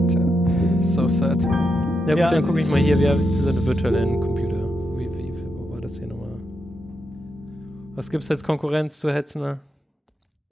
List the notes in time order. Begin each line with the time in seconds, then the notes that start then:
Already playing: F2 F3 A#3 A#4
0.27 A#3
0.62 G3
1.01 A#3
1.43 F3 G5 A#5
1.49 D6 G6
1.88 A#3
2.32 G3
2.71 F1 C2 A4
3.90 F4 G4 A4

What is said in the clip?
Tja, so sad. Ja gut, Ja, dann gucke ich mal hier, wir haben so eine virtuellen Computer. Wie, wie, wo war das hier nochmal? Was gibt's als Konkurrenz zu Hetzner?